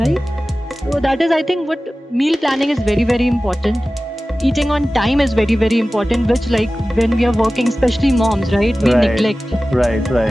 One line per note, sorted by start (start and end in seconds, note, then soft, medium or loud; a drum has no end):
0.00 0.45 C#2 medium
0.00 1.03 C#3 medium
0.00 1.03 C#4 medium
0.00 1.03 E4 medium
0.00 1.03 F#4 medium
0.00 1.03 G#4 medium
0.00 1.03 B4 medium
0.00 0.18 E5 loud
0.05 closed hi-hat medium
0.16 0.83 G#5 loud
0.16 cross-stick loud
0.27 closed hi-hat soft
0.38 cross-stick medium
0.49 kick loud
0.49 closed hi-hat medium
0.71 cross-stick medium
0.71 closed hi-hat soft
0.73 closed hi-hat soft
0.76 closed hi-hat soft
0.79 0.90 B1 medium
0.79 1.05 F#5 loud
0.79 closed hi-hat soft
0.92 1.01 C#2 medium
0.92 kick loud
0.92 closed hi-hat medium
1.03 2.55 C#5 loud
2.34 snare medium
2.48 snare medium
2.51 snare medium
2.54 snare medium
2.56 snare soft
2.59 snare soft
2.62 snare soft
2.62 snare medium
2.64 snare soft
2.67 snare soft
2.77 3.06 C#2 loud
2.77 10.29 C#3 medium
2.77 3.22 E5 loud
2.77 kick loud
2.77 cross-stick medium
2.88 closed hi-hat medium
2.88 cabasa medium
3.02 10.29 C#4 medium
3.10 3.18 C#2 medium
3.10 10.29 E4 medium
3.10 kick loud
3.10 cross-stick medium
3.10 closed hi-hat medium
3.21 3.66 G#5 loud
3.27 10.29 B4 medium
3.31 3.40 C#2 loud
3.31 kick loud
3.42 3.93 C#2 medium
3.53 cross-stick medium
3.53 closed hi-hat medium
3.64 3.87 F#5 loud
3.64 cross-stick loud
3.75 closed hi-hat soft
3.81 6.34 E5 medium
3.86 4.50 E5 loud
3.86 kick medium
3.97 closed hi-hat medium
4.18 closed hi-hat medium
4.29 4.38 B1 loud
4.29 cross-stick medium
4.40 4.49 C#2 medium
4.40 closed hi-hat medium
4.51 4.80 C#2 loud
4.51 5.18 E5 loud
4.51 kick loud
4.62 cross-stick medium
4.62 closed hi-hat medium
4.62 cabasa medium
4.84 4.92 C#2 medium
4.84 kick loud
5.05 5.14 C#2 loud
5.05 kick loud
5.05 cross-stick medium
5.16 5.67 C#2 medium
5.16 5.60 C#5 medium
5.27 closed hi-hat medium
5.38 cross-stick loud
5.49 closed hi-hat soft
5.71 closed hi-hat medium
5.82 cross-stick medium
5.92 closed hi-hat medium
6.03 6.12 B1 medium
6.14 6.23 C#2 medium
6.14 cross-stick medium
6.14 closed hi-hat medium
6.25 6.54 C#2 loud
6.25 6.70 E5 loud
6.25 kick loud
6.35 9.73 E5 medium
6.35 closed hi-hat medium
6.35 cabasa medium
6.58 6.66 C#2 medium
6.58 kick loud
6.58 cross-stick medium
6.58 closed hi-hat medium
6.68 7.13 G#5 loud
6.79 6.88 C#2 loud
6.79 kick loud
6.90 7.41 C#2 medium
6.90 cross-stick medium
7.01 closed hi-hat medium
7.12 7.35 F#5 loud
7.12 cross-stick loud
7.34 7.98 E5 loud
7.34 kick medium
7.34 closed hi-hat soft
7.39 cross-stick medium
7.45 closed hi-hat medium
7.50 closed hi-hat medium
7.55 closed hi-hat soft
7.61 closed hi-hat soft
7.66 cross-stick medium
7.66 closed hi-hat medium
7.66 cabasa medium
7.77 7.86 B1 medium
7.88 7.97 C#2 medium
7.88 closed hi-hat medium
7.99 8.28 C#2 loud
7.99 8.66 E5 loud
7.99 kick loud
8.10 closed hi-hat medium
8.10 cabasa soft
8.17 cabasa soft
8.24 cabasa medium
8.31 8.40 C#2 medium
8.31 kick soft
8.31 closed hi-hat medium
8.35 kick medium
8.39 kick medium
8.42 kick medium
8.42 cross-stick medium
8.46 kick medium
8.50 8.62 C#2 loud
8.50 kick medium
8.53 kick loud
8.64 9.15 C#2 medium
8.64 9.08 C#5 medium
8.75 closed hi-hat soft
8.80 closed hi-hat soft
8.86 cross-stick loud
8.86 closed hi-hat soft
8.91 closed hi-hat medium
9.18 cross-stick medium
9.18 closed hi-hat medium
9.40 closed hi-hat medium
9.51 9.68 C#2 medium
9.51 9.74 E5 loud
9.62 cross-stick soft
9.73 10.02 C#2 loud
9.73 10.18 D#5 loud
9.73 10.29 G#5 medium
9.73 kick loud
9.73 cross-stick medium
9.84 10.29 G#4 medium
9.84 closed hi-hat soft
9.84 cabasa medium
9.88 10.29 F#4 medium
10.05 10.14 C#2 medium
10.05 kick loud
10.05 cross-stick medium
10.05 closed hi-hat medium
10.16 10.29 B5 loud